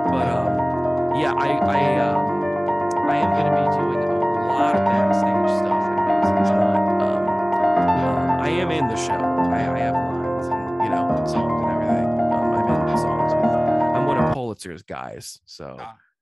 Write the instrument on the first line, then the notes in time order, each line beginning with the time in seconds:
grand piano
Already playing: D#4 F5
0.05 F2 A#5
0.20 C3 F5
0.33 D#5
0.42 D#4
0.47 F5
0.59 A#5
0.74 F4
0.85 D#5
0.98 F4
1.11 A#5
1.24 F4
1.37 A#5
1.45 D#4 F5
1.61 G2 F5
1.74 D3 A#5
1.85 D5
1.95 D4
2.00 F5
2.15 A#5
2.29 F4
2.42 D5
2.56 F4
2.68 A#5
2.81 F4
2.96 A#5
3.03 D4
3.09 F5
3.22 G2 A#5
3.32 F5
3.36 D3
3.44 D5
3.51 D4 F5
3.66 A#5
3.79 F4
3.95 D5
4.09 F4
4.22 A#5
4.36 F4
4.50 A#5
4.58 D4 F5
4.73 G2 F5
4.86 A#5
4.92 G3
4.98 D#5
5.07 D#4 F5
5.23 A#5
5.34 F4
5.44 D#5
5.58 F4
5.71 A#5
5.84 F4
5.98 A#5
6.06 D#4 F5
6.22 G2 A#5
6.37 G3 F5
6.49 D#5
6.58 D#4 F5
6.75 A#5
6.88 F4
7.01 D#5
7.15 F4
7.27 A#5
7.39 F4
7.52 A#5
7.59 D#4 F5
7.76 F2 F5
7.88 A5
7.95 C3
8.02 C5
8.11 C4
8.17 F5
8.29 A5
8.42 F4
8.54 C5
8.68 F4
8.81 A5
8.94 F4
9.10 A5
9.19 C4
9.23 F5
9.38 F2 A5
9.52 F5
9.57 C3
9.67 C5
9.78 C4 F5
9.94 A5
10.10 F4
10.24 C5
10.39 F4
10.51 A5
10.67 F4
10.80 A5
10.89 C4 F5
11.09 D#2 D#5
11.23 F4
11.35 A#2 A#5
11.49 C6
11.63 D#4 A#5
11.76 D#5
11.89 A#2 F5
12.04 D#5
12.19 D#4 F5
12.31 A#5
12.42 F4
12.56 A#5
12.69 D#2 D#5
12.81 F4
12.93 A#2 A#5
13.07 C6
13.19 D#4 A#5
13.31 D#5
13.43 A#2 F5
13.54 D#5
13.67 D#4 F5
13.81 A#5
13.95 F4
14.08 A#5
14.18 D#2 D#5